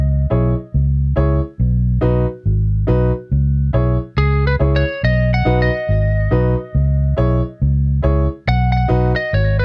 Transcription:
Already playing: C#2 D#5
0.30 B1 E4 G#4 C#5
0.74 C#2
1.16 C#2 E4 G#4 C#5
1.60 B1
2.01 B1 D#4 F#4 B4
2.46 G#1
2.87 B1 D#4 F#4 B4
3.31 C#2
3.73 B1 E4 G#4 C#5
4.17 C#2 G#4
4.47 B4
4.59 C#2 E4 G#4 C#5
4.76 C#5
5.03 B1 D#5
5.34 F#5
5.45 B1 D#4 F#4 B4
5.62 D#5
5.89 G#1
6.31 B1 D#4 F#4 B4
6.75 C#2
7.17 B1 E4 G#4 C#5
7.62 C#2
8.02 C#2 E4 G#4 C#5
8.47 B1 F#5
8.72 F#5
8.88 B1 D#4 F#4 B4
9.16 D#5
9.33 G#1 C#5
9.59 B4

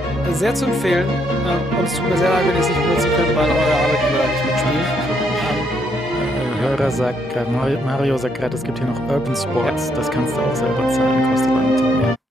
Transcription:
0.03 C#2 C#3 A#3 F4 C#5 F5
0.24 A#3 B3 C#4 F4 C#5 F5
0.45 C#2 A#3 C#4 F4 A#4 C#5 F5
0.66 A#3 C#4 F4 C#5 F5
0.87 C#2 C#3 A#3 F4 C#5 F5
1.07 A#3 F4 C#5 F5
1.28 C#2 A#3 F4 A#4 C#5 F5
1.49 A#3 C#4 D#4 F4 C#5 F5
1.70 D2 D3 A#3 F4 A#4 F5
1.81 D2 A#3 F4
1.92 D2 A#3 D4
2.02 D2 A#3 F4
2.12 D2 A#3 F4 G4 A#4
2.22 D2 A#3 D4
2.32 D2 A#3 F4
2.43 D2 A#3 F4
2.53 D2 D3 A#3 F4 G#4
2.75 D2 A#3 D4
2.85 D2 A#3 F4
2.96 D2 A#3 F4 A#4 D5
3.06 D2 A#3 D4
3.17 D2 A#3 F4
3.26 D2 A#3 F4
3.37 C2 C3 C4 D#4 C5 D#5 G#5
3.48 C2 C4 D#4
3.58 C2 C4
3.69 C2 C4 D#4
3.79 C2 C4 D#4 G#4
3.90 C2 C4
4.01 C2 C4 D#4 D5
4.11 C2 C4 D#4
4.21 C2 C3 C4 D#4 C5
4.43 C2 G#3 C4
4.53 C2 C4 D#4
4.64 C2 C4 D#4 G#4 F5
4.75 C2 C4
4.85 C2 C4 D#4
4.97 C2 C4 D#4
5.07 B1 B2 A3 D#4 G#4 D#5 B5
5.18 B1 A3 D#4
5.28 B1 A3 B3
5.39 B1 A3 D#4
5.49 B1 A3 D#4 A4 B4
5.60 B1 A3 B3
5.70 B1 A3 D#4 F#4
5.81 B1 A3 D#4
5.91 B1 B2 A3 D#4 F4 A4
6.13 B1 A3 B3
6.24 B1 A3 D#4
6.35 B1 A3 D#4 G#4 A4
6.45 B1 A3 B3
6.57 B1 A3 D#4
6.68 B1 A3 D#4
6.79 A#1 A#2 A#3 D#4 G4 D#5 G5
6.91 A#1 A#3 D#4
7.02 A#1 A#3
7.14 A#1 A#3 D#4
7.26 A#1 A#3 D#4 G4
7.37 A#1 A#3
7.49 A#1 A#3 D#4
7.60 A#1 A#3 D#4
7.71 A#1 A#2 A#3 F4 D5 F5
7.95 A#1 A#3 D4
8.06 A#1 A#3 F4
8.17 A#1 A#3 F4
8.28 A#1 A#3 D4
8.40 A#1 A#3 F4
8.44 D#3
8.49 A#1 G3 A#3 F4
8.54 D#4
8.58 A#1 A#2 G4 A#4
8.62 A#2 D#3 A#3 G4 A#4
9.05 A#4
9.26 G2 G3 G4 G5
9.46 F2 F3 F4 F5
9.68 D#2 D#3 D#4 D#5
9.89 D2 D3 D4 A#4 D5
10.10 D#2 D#3 D#4 D#5
10.14 C3
10.19 G3
10.23 D#4
10.28 D2 G4
10.32 D3 D4 C5 D5
10.53 A#1 A#2 A#3 A#4
10.74 C2 C3 C4 C5
11.60 D#5
11.84 A#2
11.88 A#3
11.93 D4
11.97 G4
12.02 A#1 A#2 G3 A#3 A#4 D5 G5

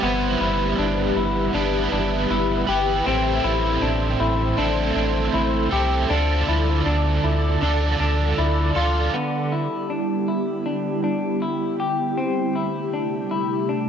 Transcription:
Already playing: E5
0.00 G1 G3 B3 G4 B4 B5
0.05 E4 B4
0.41 G1 E4
0.79 G1 D4
1.16 G1 E4
1.53 G1 G3 B3 D4 E4
1.58 B4
1.92 G1 D4
2.30 G1 E4
2.67 G1 E4 G4 B4
2.71 B3
3.04 A1 A2 A3 C4 A4 C5 C6
3.10 E4 A4
3.44 A1 E4
3.82 A1 D4
4.20 A1 E4
4.57 A1 A3 C4 D4 E4
4.62 A4
4.96 A1 D4
5.34 A1 E4
5.71 C2 E4 G4 A4
5.75 C4
6.08 D2 D3 D4 D5 A5 D6
6.13 F4 A4
6.48 D2 E4
6.86 D2 D4
7.24 D2 E4
7.61 D2 D3 D4 F4
7.66 A4
8.00 D2 D4
8.38 D2 E4
8.75 D2 F4 A4
8.79 D4
9.14 D3 G3 B3 E4 G4
9.52 E4
9.90 D4
10.28 E4
10.66 D4
11.04 D4
11.42 E4
11.80 G4
12.17 C3 G3 A3 C4
12.55 E4
12.93 D4
13.31 E4
13.69 D4

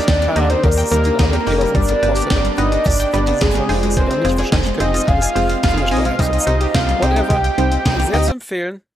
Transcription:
Already playing: D5
0.08 D#2 G5, kick, snare, closed hi-hat
0.22 G3, closed hi-hat
0.36 D#2 A#3 D#4 G4 A#4, closed hi-hat
0.50 D#4 C5, closed hi-hat
0.64 D#2 G4 A#4, kick, closed hi-hat
0.78 G5, closed hi-hat
0.91 D#2 G3 A#3 D#4 G4 A#4, closed hi-hat
1.05 A#3, closed hi-hat
1.19 D#2 D#4 A#4, kick, snare, closed hi-hat
1.33 G4, closed hi-hat
1.47 F1 A#3 D#4 G4 A#4 G5, open hi-hat
1.61 G3, closed hi-hat
1.75 G1 G3 D5, kick, closed hi-hat
1.89 B3, closed hi-hat
2.02 G1 B3 D4 G4 B4, closed hi-hat
2.16 G4, closed hi-hat
2.30 G1 G5, kick, snare, closed hi-hat
2.44 G3, closed hi-hat
2.58 G1 B3 D4 G4 B4 D#5, closed hi-hat
2.72 D4, closed hi-hat
2.86 G1 G4 D5, kick, closed hi-hat
3.00 G5, closed hi-hat
3.13 G1 G3 B3 D4 G4 B4, closed hi-hat
3.27 B3, closed hi-hat
3.41 G1 D4 G#4, kick, snare, closed hi-hat
3.55 G4, closed hi-hat
3.69 F1 C4 F4 G#4 C5 G#5, open hi-hat
3.83 G#3, closed hi-hat
3.97 G#3 C5, kick, closed hi-hat
4.11 C4, closed hi-hat
4.25 F1 C4 F4 G#4 C5, closed hi-hat
4.38 G#4, closed hi-hat
4.52 F1 G#5, kick, snare, closed hi-hat
4.66 G#3, closed hi-hat
4.80 F1 C4 F4 G#4 C5 D#5, closed hi-hat
4.94 F4, closed hi-hat
5.08 F1 G#4 F5, kick, closed hi-hat
5.22 G#5, closed hi-hat
5.35 F1 G#3 C4 F4 G#4 C5, closed hi-hat
5.49 C4, closed hi-hat
5.63 F1 F4 F5, kick, snare, closed hi-hat
5.77 G#4, closed hi-hat
5.91 A#1 C4 F4 G#4 C5 D#5 G#5, open hi-hat
6.05 G#3 F5, closed hi-hat
6.19 C2 G3 D#5, kick, closed hi-hat
6.33 C4, closed hi-hat
6.47 C2 C4 D#4 G4 C5, closed hi-hat
6.61 G4, closed hi-hat
6.75 C2 F5 G5, kick, snare, closed hi-hat
6.89 G3, closed hi-hat
7.02 C2 C4 D#4 G4 C5 G5, closed hi-hat
7.16 D#4, closed hi-hat
7.30 C2 G4, kick, closed hi-hat
7.44 G5, closed hi-hat
7.58 C2 G3 C4 D#4 G4 C5, closed hi-hat
7.72 C4, closed hi-hat
7.85 C2 D#4, kick, snare, closed hi-hat
8.00 G4, closed hi-hat
8.13 D2 C4 D#4 G4 D#5 G5, open hi-hat
8.27 G3 F5, closed hi-hat

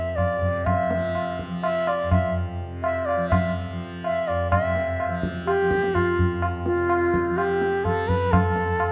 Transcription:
Already playing: F2 C3 F3 E5
0.16 D5, tabla na, tabla ge
0.37 C3
0.42 tabla ge
0.65 E5, tabla na, tabla ge
0.91 F3, tabla te
1.15 tabla na
1.39 tabla ke
1.48 F3
1.63 E5, tabla na
1.87 D5, tabla na
2.03 F2
2.11 E5, tabla na, tabla ge
2.61 C3
2.83 E5, tabla na
3.06 D5, tabla na
3.16 F3
3.29 E5, tabla na, tabla ge
3.72 F3
4.04 E5, tabla na
4.28 F2 D5, tabla na
4.51 C3 E5, tabla na, tabla ge
4.75 tabla te
5.00 tabla na
5.08 F3
5.23 tabla ke
5.46 G4, tabla na
5.62 F3
5.71 tabla ke
5.83 tabla te
5.95 F4, tabla na, tabla ge
6.18 F2, tabla ge
6.42 tabla na
6.65 F4, tabla te
6.75 C3
6.90 tabla na
7.14 tabla ke
7.29 F3
7.37 G4, tabla na
7.62 tabla te
7.84 F3 A4, tabla na, tabla ge
8.08 B4, tabla ge
8.32 A4, tabla na, tabla ge
8.40 F2
8.56 tabla te
8.80 tabla na

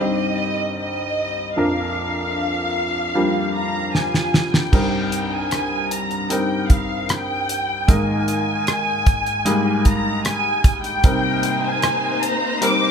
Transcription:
Already playing: C2 G2 A#4
0.00 G3 C4 D#4 G4 D#5
0.78 D#5
1.56 A#1 F2 F3 A#3 D4 A#4 F5
3.14 F3 G3 A#3 D4
3.54 A#5
3.94 G#5, snare
4.14 snare
4.34 snare
4.53 G5, snare
4.72 C2 G2 G3 C4 D#4 A#4, kick, crash
5.12 closed hi-hat
5.33 G#5
5.51 cross-stick, closed hi-hat
5.91 A#5, closed hi-hat
6.11 closed hi-hat
6.30 G3 C4 D#4 A#4 G5, closed hi-hat
6.70 F5, kick, closed hi-hat
7.09 G5, cross-stick, closed hi-hat
7.49 closed hi-hat
7.88 G#2 D#3 G#3 A#3 D#4 A#4 G#5, kick, closed hi-hat
8.28 closed hi-hat
8.67 cross-stick, closed hi-hat
9.06 kick, closed hi-hat
9.26 closed hi-hat
9.45 G3 G#3 A#3 D#4, closed hi-hat
9.85 A#5, kick, closed hi-hat
10.25 G#5, cross-stick, closed hi-hat
10.64 kick, closed hi-hat
10.84 G5, closed hi-hat
11.04 C3 G3 A#3 C4 D#4 A#4 C5, kick, closed hi-hat
11.43 closed hi-hat
11.65 G#5
11.82 cross-stick, closed hi-hat
12.23 A#5, closed hi-hat
12.61 G3 C4 D#4 A#4 D6, closed hi-hat

